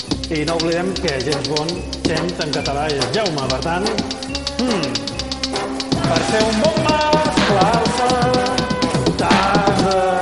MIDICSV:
0, 0, Header, 1, 3, 480
1, 0, Start_track
1, 0, Tempo, 483871
1, 112, Time_signature, 4, 2, 24, 8
1, 9858, End_track
2, 0, Start_track
2, 0, Title_t, "Analog synth bass"
2, 0, Program_c, 0, 38
2, 112, Note_on_c, 0, 31, 85
2, 2008, Note_off_c, 0, 31, 0
2, 2032, Note_on_c, 0, 31, 88
2, 3928, Note_off_c, 0, 31, 0
2, 3952, Note_on_c, 0, 31, 81
2, 5848, Note_off_c, 0, 31, 0
2, 5870, Note_on_c, 0, 29, 96
2, 5957, Note_off_c, 0, 29, 0
2, 6111, Note_on_c, 0, 29, 91
2, 6197, Note_off_c, 0, 29, 0
2, 6232, Note_on_c, 0, 29, 82
2, 6316, Note_off_c, 0, 29, 0
2, 6350, Note_on_c, 0, 29, 95
2, 6437, Note_off_c, 0, 29, 0
2, 6591, Note_on_c, 0, 29, 91
2, 6677, Note_off_c, 0, 29, 0
2, 6713, Note_on_c, 0, 29, 81
2, 6796, Note_off_c, 0, 29, 0
2, 6832, Note_on_c, 0, 29, 99
2, 6918, Note_off_c, 0, 29, 0
2, 7071, Note_on_c, 0, 41, 93
2, 7157, Note_off_c, 0, 41, 0
2, 7193, Note_on_c, 0, 29, 85
2, 7276, Note_off_c, 0, 29, 0
2, 7311, Note_on_c, 0, 29, 101
2, 7397, Note_off_c, 0, 29, 0
2, 7551, Note_on_c, 0, 41, 93
2, 7637, Note_off_c, 0, 41, 0
2, 7673, Note_on_c, 0, 41, 80
2, 7757, Note_off_c, 0, 41, 0
2, 7791, Note_on_c, 0, 29, 100
2, 7877, Note_off_c, 0, 29, 0
2, 8031, Note_on_c, 0, 29, 91
2, 8117, Note_off_c, 0, 29, 0
2, 8154, Note_on_c, 0, 29, 80
2, 8237, Note_off_c, 0, 29, 0
2, 8272, Note_on_c, 0, 29, 101
2, 8358, Note_off_c, 0, 29, 0
2, 8512, Note_on_c, 0, 29, 92
2, 8598, Note_off_c, 0, 29, 0
2, 8633, Note_on_c, 0, 29, 76
2, 8717, Note_off_c, 0, 29, 0
2, 8752, Note_on_c, 0, 29, 108
2, 8838, Note_off_c, 0, 29, 0
2, 8991, Note_on_c, 0, 41, 94
2, 9077, Note_off_c, 0, 41, 0
2, 9113, Note_on_c, 0, 29, 80
2, 9197, Note_off_c, 0, 29, 0
2, 9232, Note_on_c, 0, 29, 97
2, 9318, Note_off_c, 0, 29, 0
2, 9471, Note_on_c, 0, 41, 93
2, 9557, Note_off_c, 0, 41, 0
2, 9594, Note_on_c, 0, 41, 86
2, 9677, Note_off_c, 0, 41, 0
2, 9711, Note_on_c, 0, 29, 100
2, 9797, Note_off_c, 0, 29, 0
2, 9858, End_track
3, 0, Start_track
3, 0, Title_t, "Drums"
3, 111, Note_on_c, 9, 42, 60
3, 210, Note_off_c, 9, 42, 0
3, 233, Note_on_c, 9, 42, 38
3, 333, Note_off_c, 9, 42, 0
3, 352, Note_on_c, 9, 42, 27
3, 451, Note_off_c, 9, 42, 0
3, 474, Note_on_c, 9, 42, 40
3, 573, Note_off_c, 9, 42, 0
3, 592, Note_on_c, 9, 42, 64
3, 691, Note_off_c, 9, 42, 0
3, 714, Note_on_c, 9, 42, 39
3, 813, Note_off_c, 9, 42, 0
3, 953, Note_on_c, 9, 42, 41
3, 1053, Note_off_c, 9, 42, 0
3, 1071, Note_on_c, 9, 42, 57
3, 1171, Note_off_c, 9, 42, 0
3, 1193, Note_on_c, 9, 42, 38
3, 1293, Note_off_c, 9, 42, 0
3, 1312, Note_on_c, 9, 42, 45
3, 1411, Note_off_c, 9, 42, 0
3, 1434, Note_on_c, 9, 42, 41
3, 1533, Note_off_c, 9, 42, 0
3, 1552, Note_on_c, 9, 42, 61
3, 1651, Note_off_c, 9, 42, 0
3, 1674, Note_on_c, 9, 42, 39
3, 1773, Note_off_c, 9, 42, 0
3, 1914, Note_on_c, 9, 42, 41
3, 2013, Note_off_c, 9, 42, 0
3, 2032, Note_on_c, 9, 42, 63
3, 2131, Note_off_c, 9, 42, 0
3, 2153, Note_on_c, 9, 42, 40
3, 2252, Note_off_c, 9, 42, 0
3, 2271, Note_on_c, 9, 42, 29
3, 2370, Note_off_c, 9, 42, 0
3, 2393, Note_on_c, 9, 42, 40
3, 2492, Note_off_c, 9, 42, 0
3, 2512, Note_on_c, 9, 42, 66
3, 2611, Note_off_c, 9, 42, 0
3, 2634, Note_on_c, 9, 42, 43
3, 2733, Note_off_c, 9, 42, 0
3, 2873, Note_on_c, 9, 42, 44
3, 2972, Note_off_c, 9, 42, 0
3, 2991, Note_on_c, 9, 42, 62
3, 3091, Note_off_c, 9, 42, 0
3, 3114, Note_on_c, 9, 42, 42
3, 3213, Note_off_c, 9, 42, 0
3, 3232, Note_on_c, 9, 42, 47
3, 3332, Note_off_c, 9, 42, 0
3, 3354, Note_on_c, 9, 42, 41
3, 3453, Note_off_c, 9, 42, 0
3, 3471, Note_on_c, 9, 42, 62
3, 3571, Note_off_c, 9, 42, 0
3, 3594, Note_on_c, 9, 42, 42
3, 3693, Note_off_c, 9, 42, 0
3, 3833, Note_on_c, 9, 42, 42
3, 3933, Note_off_c, 9, 42, 0
3, 3952, Note_on_c, 9, 42, 64
3, 4051, Note_off_c, 9, 42, 0
3, 4074, Note_on_c, 9, 42, 43
3, 4173, Note_off_c, 9, 42, 0
3, 4192, Note_on_c, 9, 42, 30
3, 4291, Note_off_c, 9, 42, 0
3, 4314, Note_on_c, 9, 42, 42
3, 4413, Note_off_c, 9, 42, 0
3, 4432, Note_on_c, 9, 42, 66
3, 4531, Note_off_c, 9, 42, 0
3, 4554, Note_on_c, 9, 42, 44
3, 4653, Note_off_c, 9, 42, 0
3, 4672, Note_on_c, 9, 42, 30
3, 4771, Note_off_c, 9, 42, 0
3, 4793, Note_on_c, 9, 42, 43
3, 4893, Note_off_c, 9, 42, 0
3, 4912, Note_on_c, 9, 42, 66
3, 5011, Note_off_c, 9, 42, 0
3, 5034, Note_on_c, 9, 42, 43
3, 5133, Note_off_c, 9, 42, 0
3, 5152, Note_on_c, 9, 42, 46
3, 5251, Note_off_c, 9, 42, 0
3, 5273, Note_on_c, 9, 42, 43
3, 5372, Note_off_c, 9, 42, 0
3, 5391, Note_on_c, 9, 42, 67
3, 5490, Note_off_c, 9, 42, 0
3, 5513, Note_on_c, 9, 42, 44
3, 5612, Note_off_c, 9, 42, 0
3, 5753, Note_on_c, 9, 42, 44
3, 5853, Note_off_c, 9, 42, 0
3, 5871, Note_on_c, 9, 42, 65
3, 5971, Note_off_c, 9, 42, 0
3, 5993, Note_on_c, 9, 42, 42
3, 5993, Note_on_c, 9, 45, 83
3, 6092, Note_off_c, 9, 42, 0
3, 6092, Note_off_c, 9, 45, 0
3, 6112, Note_on_c, 9, 42, 95
3, 6211, Note_off_c, 9, 42, 0
3, 6233, Note_on_c, 9, 42, 42
3, 6333, Note_off_c, 9, 42, 0
3, 6352, Note_on_c, 9, 42, 66
3, 6451, Note_off_c, 9, 42, 0
3, 6474, Note_on_c, 9, 42, 43
3, 6573, Note_off_c, 9, 42, 0
3, 6591, Note_on_c, 9, 42, 95
3, 6690, Note_off_c, 9, 42, 0
3, 6713, Note_on_c, 9, 42, 42
3, 6713, Note_on_c, 9, 45, 85
3, 6813, Note_off_c, 9, 42, 0
3, 6813, Note_off_c, 9, 45, 0
3, 6832, Note_on_c, 9, 42, 65
3, 6931, Note_off_c, 9, 42, 0
3, 6953, Note_on_c, 9, 42, 44
3, 7053, Note_off_c, 9, 42, 0
3, 7072, Note_on_c, 9, 42, 96
3, 7171, Note_off_c, 9, 42, 0
3, 7193, Note_on_c, 9, 42, 44
3, 7293, Note_off_c, 9, 42, 0
3, 7312, Note_on_c, 9, 38, 112
3, 7312, Note_on_c, 9, 42, 66
3, 7411, Note_off_c, 9, 38, 0
3, 7411, Note_off_c, 9, 42, 0
3, 7434, Note_on_c, 9, 42, 41
3, 7434, Note_on_c, 9, 45, 85
3, 7533, Note_off_c, 9, 42, 0
3, 7533, Note_off_c, 9, 45, 0
3, 7552, Note_on_c, 9, 42, 101
3, 7651, Note_off_c, 9, 42, 0
3, 7674, Note_on_c, 9, 42, 45
3, 7773, Note_off_c, 9, 42, 0
3, 7792, Note_on_c, 9, 42, 64
3, 7891, Note_off_c, 9, 42, 0
3, 7913, Note_on_c, 9, 42, 43
3, 8013, Note_off_c, 9, 42, 0
3, 8032, Note_on_c, 9, 42, 102
3, 8131, Note_off_c, 9, 42, 0
3, 8154, Note_on_c, 9, 42, 40
3, 8154, Note_on_c, 9, 45, 81
3, 8253, Note_off_c, 9, 42, 0
3, 8253, Note_off_c, 9, 45, 0
3, 8272, Note_on_c, 9, 42, 64
3, 8371, Note_off_c, 9, 42, 0
3, 8394, Note_on_c, 9, 42, 43
3, 8493, Note_off_c, 9, 42, 0
3, 8512, Note_on_c, 9, 42, 105
3, 8611, Note_off_c, 9, 42, 0
3, 8634, Note_on_c, 9, 42, 42
3, 8733, Note_off_c, 9, 42, 0
3, 8752, Note_on_c, 9, 42, 64
3, 8851, Note_off_c, 9, 42, 0
3, 8873, Note_on_c, 9, 42, 43
3, 8873, Note_on_c, 9, 45, 85
3, 8972, Note_off_c, 9, 42, 0
3, 8972, Note_off_c, 9, 45, 0
3, 8991, Note_on_c, 9, 42, 100
3, 9090, Note_off_c, 9, 42, 0
3, 9113, Note_on_c, 9, 42, 43
3, 9213, Note_off_c, 9, 42, 0
3, 9231, Note_on_c, 9, 38, 121
3, 9231, Note_on_c, 9, 42, 64
3, 9330, Note_off_c, 9, 38, 0
3, 9330, Note_off_c, 9, 42, 0
3, 9353, Note_on_c, 9, 42, 44
3, 9452, Note_off_c, 9, 42, 0
3, 9471, Note_on_c, 9, 42, 101
3, 9570, Note_off_c, 9, 42, 0
3, 9593, Note_on_c, 9, 42, 45
3, 9593, Note_on_c, 9, 45, 88
3, 9692, Note_off_c, 9, 42, 0
3, 9692, Note_off_c, 9, 45, 0
3, 9711, Note_on_c, 9, 42, 58
3, 9810, Note_off_c, 9, 42, 0
3, 9858, End_track
0, 0, End_of_file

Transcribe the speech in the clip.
I no oblidem que James Bond, James en català és Jaume, per tant... Hmm, per ser un bon mascle alfa t'has de